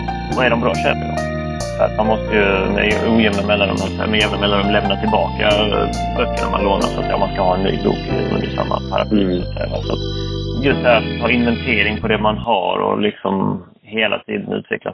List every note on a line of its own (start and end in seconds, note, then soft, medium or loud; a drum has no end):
0.00 0.26 A#1 medium
0.00 0.28 D3 medium
0.00 0.26 G3 medium
0.00 0.26 G#3 soft
0.00 0.28 A#3 medium
0.00 0.26 C4 soft
0.00 0.29 C4 medium
0.00 0.26 D4 medium
0.00 2.86 F4 medium
0.00 0.08 G5 medium
0.00 0.32 G#5 medium
0.00 0.33 A#5 medium
0.08 0.30 G5 medium
0.29 1.56 D#2 medium
0.29 2.87 D3 medium
0.29 2.87 D3 soft
0.29 2.86 F3 soft
0.29 2.86 G3 soft
0.29 2.87 A#3 soft
0.29 0.41 G5 medium
0.29 tambourine soft
0.73 1.18 F5 medium
0.73 tambourine medium
1.17 1.62 D#5 medium
1.17 tambourine soft
1.60 2.86 A#1 medium
1.60 2.01 D5 medium
1.60 tambourine medium
2.05 2.26 C5 medium
2.27 2.32 A#4 medium
2.48 2.92 A#4 medium
2.89 4.16 F2 medium
2.89 8.07 F3 medium
2.89 4.18 G3 soft
2.89 4.18 A3 soft
2.89 5.47 C4 medium
2.89 5.48 D#4 medium
2.89 4.18 D#4 medium
2.89 6.77 A4 medium
2.89 3.31 D#5 medium
2.89 tambourine soft
3.33 tambourine medium
3.77 tambourine soft
4.19 5.46 C2 medium
4.19 4.59 G3 soft
4.19 4.59 A3 soft
4.19 4.59 D#4 soft
4.19 tambourine medium
4.63 4.86 F5 loud
4.85 4.90 G5 loud
5.07 5.74 A5 loud
5.49 6.80 A#1 loud
5.49 6.08 A3 soft
5.49 6.79 A3 medium
5.49 6.08 C4 soft
5.49 6.78 D4 medium
5.49 6.08 D4 medium
5.49 tambourine soft
5.73 5.93 F5 medium
5.93 6.14 F5 medium
5.93 tambourine medium
6.16 6.38 D5 medium
6.37 6.60 A#4 medium
6.37 tambourine medium
6.59 6.81 C5 medium
6.79 8.07 G1 medium
6.79 7.38 A3 soft
6.79 8.07 B3 medium
6.79 7.38 B3 soft
6.79 8.07 D4 medium
6.79 7.39 F4 medium
6.79 7.67 G4 medium
6.79 6.86 D5 medium
6.79 tambourine medium
6.94 7.02 E5 medium
7.02 7.85 F5 medium
7.67 8.95 E4 medium
7.67 8.94 G4 medium
7.67 9.02 B4 medium
8.09 9.38 C2 medium
8.09 9.37 C3 soft
8.09 8.68 D3 soft
8.09 8.68 E3 soft
8.09 10.67 C4 soft
8.09 8.68 C4 soft
8.09 10.67 E4 soft
8.09 10.68 G4 soft
8.09 10.68 B4 soft
8.09 10.68 E5 medium
8.97 9.39 C5 medium
9.40 10.68 G1 medium
9.40 9.79 C5 medium
9.76 9.84 A#4 medium
9.83 10.67 E4 medium
9.83 10.67 G4 medium
9.83 10.66 B4 medium
10.63 10.71 A4 soft
10.70 11.98 E2 medium
10.70 11.97 D3 soft
10.70 11.98 E3 soft
10.70 11.98 G#3 soft
10.70 11.98 B3 soft
10.70 12.44 D4 medium
10.70 11.98 D4 soft
10.70 12.44 E4 soft
10.70 11.98 G#4 medium
10.70 12.44 G#4 soft
10.70 12.44 B4 soft
10.70 12.44 E5 medium
12.03 12.44 B1 medium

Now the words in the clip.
Och är de bra, köper jag dem. För att man måste ju med ojämna mellanrum, med jämna mellanrum lämna tillbaka böckerna man lånar så att om man ska ha en ny bok under samma paraply. Mm. Så att säga. Så att just det här att ta inventering på det man har och liksom hela tiden utveckla